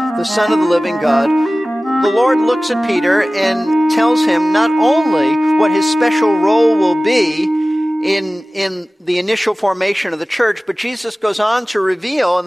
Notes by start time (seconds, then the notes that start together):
Already playing: C4
0.10 A#3
0.27 G#3
0.48 D#4
0.65 F4
0.85 G#3
1.03 A#3
1.25 D#4
1.45 G4
1.65 A#3
1.83 C4
2.05 G4
2.25 D#4
2.48 F4
2.70 A#3
2.95 D4
3.19 G#4
3.43 A#3
3.65 D#4